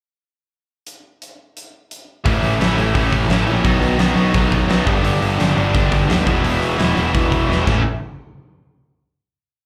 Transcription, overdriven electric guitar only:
2.25 A2 E3 A3 C#4 E4
2.60 A2 E3 A3 C#4 E4
2.77 A2 E3 A3 C#4 E4
2.94 A2 E3 A3 C#4 E4
3.29 A2 E3 A3 C#4 E4
3.46 A2 E3 A3 C#4 E4
3.64 B2 D#3 F#3 B3 D#4
3.99 B2 D#3 F#3 B3 D#4
4.16 B2 D#3 F#3 B3 D#4
4.33 B2 D#3 F#3 B3 D#4
4.68 B2 D#3 F#3 B3 D#4
4.85 G2 D3 G3 B3 D4
5.03 G2 D3 G3 B3 D4
5.38 G2 D3 G3 B3 D4
5.56 G2 D3 G3 B3 D4
5.74 G2 D3 G3 B3 D4
6.07 G2 D3 G3 B3 D4
6.26 E3 G#3 B3 E4
6.43 E3 G#3 B3 E4
6.78 E3 G#3 B3 E4
6.95 E3 G#3 B3 E4
7.13 E3 G#3 B3 E4
7.48 E3 G#3 B3 E4
7.66 A2 E3 A3 C#4 E4

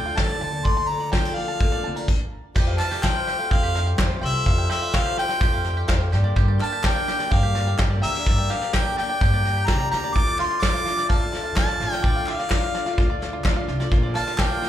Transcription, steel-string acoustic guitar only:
Already playing: D3 F3 A3 D4 F4
0.17 A2 D4
0.41 D3 A4
0.66 A3
0.89 A4
1.13 F3 C4
1.25 D4
1.39 A4
1.62 A3
1.85 D3 C4
1.97 D4

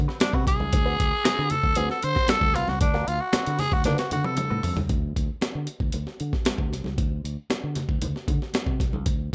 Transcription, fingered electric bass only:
0.34 C3
0.47 C2
0.60 C#2
0.73 D2
1.00 D2
1.26 muted fingered electric bass stroke
1.39 D3
1.64 D2
1.77 D2
2.04 D3
2.42 D2
2.55 C2
2.69 C#2
2.81 D2
3.08 D2
3.34 muted fingered electric bass stroke
3.47 D3
3.72 D2
3.86 D3
4.12 D3
4.25 C3
4.51 A2
4.64 F2
4.77 C#2
4.90 D2
5.17 D2
5.42 muted fingered electric bass stroke
5.55 D3
5.80 D2
5.94 D2
6.20 D3
6.59 D2
6.72 C2
6.85 C#2
6.98 D2
7.24 D2
7.51 muted fingered electric bass stroke
7.64 D3
7.89 D2
8.02 D2
8.28 D3
8.67 C3
8.80 C2
8.94 C#2
9.06 D2

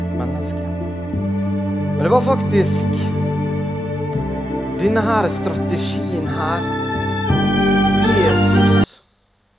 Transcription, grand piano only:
Already playing: F2 F3 A3 D4
0.14 F3
0.47 D4
0.80 F3
1.13 G2
1.46 D4
1.79 D3
2.12 A#3
2.44 D3
2.79 A#3
3.12 D3
3.45 D4
3.80 D3
4.15 C2
4.51 E4
4.86 G2
5.20 D4
5.56 G2
5.92 D4
6.27 G2
6.60 E4
6.95 G2
7.30 G2
7.54 A#3
7.78 D4
8.04 A#3
8.30 A#4
8.55 A#3
8.80 D4

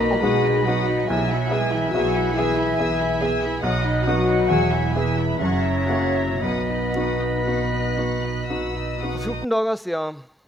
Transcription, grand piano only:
Already playing: B1 B3 D#4 F#4
0.23 B3 D#4 F#4
0.67 B3 D#4 F#4
1.10 B1
1.51 B3 E4 G#4
1.94 B3 E4 G#4
2.38 B3 E4 G#4
2.79 B3 E4 G#4
3.21 B3 E4 G#4
3.63 B1
4.07 B3 D#4 F#4
4.50 E2
4.96 B3 E4 G#4
5.41 F#2
5.89 A#3 E4 F#4
6.43 B1
6.96 B3 D#4 F#4
7.47 B3 D#4 F#4
7.97 B3 D#4 F#4
8.50 B3 D#4 F#4
9.02 B3 D#4 F#4

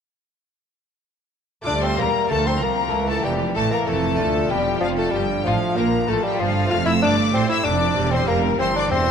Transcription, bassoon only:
1.67 D4
1.83 C4
1.98 A#3
2.31 A3
2.47 C4
2.63 A#3
3.09 A3
3.24 G3
3.56 A3
3.72 A#3
3.87 A3
4.51 G3
4.81 F3
4.98 A3
5.12 G3
5.44 F3
5.76 A#3
6.08 A3
6.24 G3
6.39 F3
6.70 F4
6.86 E4
7.02 D4
7.34 C4
7.49 E4
7.64 D4
8.11 C4
8.28 A#3
8.59 C4
8.76 D4
8.91 C4

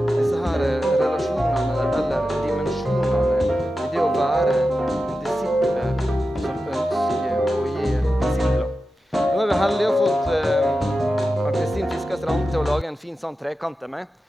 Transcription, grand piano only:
0.17 C4 D4 G#4
0.53 C4 D4 G#4
0.99 C4 F4 G4
1.46 C4 F4 A#4
1.82 C4 F4 G4
2.29 A#3 F4 A4
2.66 A#3 F4 G4
3.12 A#3 E4 G#4
3.49 A#3 E4 A#4
3.95 G#3 D#4 G4
4.42 G#3 D#4 G4
4.79 A#3 C4 F#4
5.25 A#3 F4 A4
5.61 A#3 F4 C5
6.08 A#3 E4 G4
6.43 A#3 E4 G4
6.91 G#3 D#4 G4
7.38 G#3 D#4 G4
7.75 G#3 D#4 G4
8.21 C4 D#4 F#4
8.39 C4 D#4 F#4
9.13 C#4 D#4 F4
9.50 C#4 D#4 F4
9.87 C4 C#4 G#4
10.61 C4 C#4 G#4
10.81 C4 C#4 G#4
10.89 C4 C#4 G#4
11.54 A#3 C4 F4 F#4
11.82 A#3 C4 F4 F#4
12.28 A#3 C4 F4 F#4

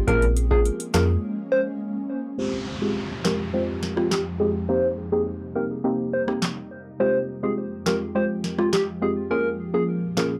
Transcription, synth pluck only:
0.08 A#3 C#4 F4 G#4
0.51 A#3 C#4 F4 G#4
0.94 A#3 C#4 F4 G#4
2.38 G#3 C4 F4 G4
2.81 G#3 C4 F4 G4
3.25 G#3 C4 F4 G4
3.53 G#3 C4 F4 G4
3.97 G#3 C4 F4 G4
4.40 G#3 C4 F4 G4
4.69 A#3 C4 D#4 G4
5.12 A#3 C4 D#4 G4
5.55 A#3 C4 D#4 G4
5.84 A#3 C4 D#4 G4
6.27 A#3 C4 D#4 G4
7.00 G#3 C4 F4 G4
7.43 G#3 C4 F4 G4
7.86 G#3 C4 F4 G4
8.15 G#3 C4 F4 G4
8.58 G#3 C4 F4 G4
9.02 G#3 C4 F4 G4
9.30 A#3 C#4 F4 G#4
9.74 A#3 C#4 F4 G#4
10.17 A#3 C#4 F4 G#4

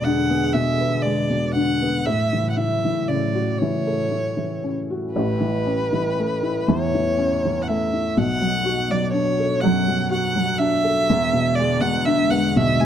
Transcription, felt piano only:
Already playing: E2 B2 G#3
0.06 D3
0.30 B3
0.54 B2
0.80 B4
1.05 G#3
1.30 B2
1.56 D3
1.82 B3
2.06 A2
2.33 E3
2.57 E4
2.85 E3
3.09 C#3
3.34 F#4
3.62 E3
3.87 A4
4.11 E4
4.37 E3
4.64 C#4
4.90 F#4
5.16 A1 A2
5.40 E3
5.66 C#4
5.93 E3
6.18 A3
6.43 E4
6.68 E2 E3
6.95 E3
7.18 C#4
7.45 E3
7.68 A3
7.93 E4
8.17 B1 B2
8.41 F#3
8.65 F#4
8.90 F#3
9.13 D4
9.39 A4
9.63 F#2 F#3
9.88 F#3
10.10 F#4
10.36 F#3
10.59 D4
10.84 A4
11.09 E1 E2
11.33 B2
11.59 G#3
11.81 B2
12.06 D3
12.31 B3
12.56 B1 B2
12.81 B2

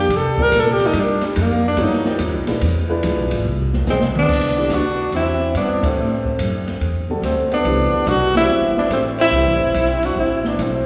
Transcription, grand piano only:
0.39 G3 C4 F4 A#4 D5
1.77 F#3 B3 E4 A4 C#5
2.05 G3 C4 F4 A#4 D5
2.47 G#3 D4 E4 F4 B4
2.90 G#3 D4 E4 F4 B4
4.57 E3 A3 D4 G4 B4
7.10 D3 G3 C4 F#4 A4
7.66 E3 A3 D4 G4 B4
8.35 E3 A3 D4 G4 B4
9.33 E3 A3 D4 G4 B4

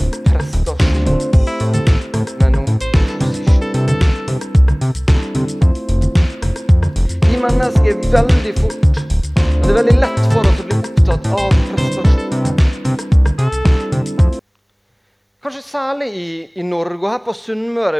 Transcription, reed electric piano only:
Already playing: A3 C4 D4 F4 C5
0.79 A3 C4 D4 F4 C5
1.06 A3 C4 D4 F4 C5
1.33 A3 C4 E4 G4 C5
2.94 G3 C4 D4 E4 B4
3.46 G3 C4 D4 E4 B4
5.08 G3 C4 D4 E4 A4
5.61 A3 C4 E4 F4 C5
7.22 A3 C4 E4 F4 C5
7.75 A3 C4 D4 F4 C5
9.36 A3 C4 D4 F4 C5
9.63 A3 C4 D4 F4 C5
9.89 A3 C4 E4 G4 C5
11.51 G3 C4 D4 E4 B4
12.04 G3 C4 D4 E4 B4
13.65 G3 C4 D4 E4 A4
14.18 A3 C4 E4 F4 C5

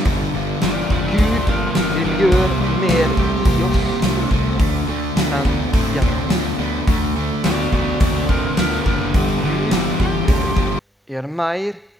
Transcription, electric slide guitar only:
0.64 F4 D5
0.92 F4 D5
1.20 F4 D5
1.49 D4 A#4
1.77 D4 A#4
2.05 D4 A#4
2.32 A#3 G4
2.61 A#3 G4
2.91 A#3 G4
3.19 G4
7.45 F#4 D5
7.73 F#4 D5
8.01 F#4 D5
8.29 D4 A#4
8.58 D4 A#4
8.87 D4 A#4
9.16 B3 G4
9.44 B3 G4
9.72 B3 G4
10.02 G4

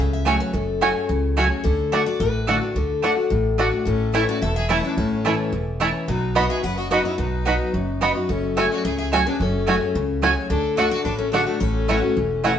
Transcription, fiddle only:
3.87 C#4
4.14 E4
4.29 F#4
4.43 A4
4.56 G#4
4.70 E4
4.85 D4
4.99 C#4
6.08 D#4
6.36 F#4
6.49 G#4
6.64 B4
6.78 F#4
6.92 D#4
7.06 E4
7.19 D#4
8.30 C#4
8.57 F#4
8.71 F#4
8.86 G#4
8.99 G#4
9.13 F#4
9.27 D4
9.41 C#4
10.50 D4
10.77 F#4
10.90 F#4
11.04 D4
11.19 C#4
11.32 D4
11.47 A3
11.60 C#4

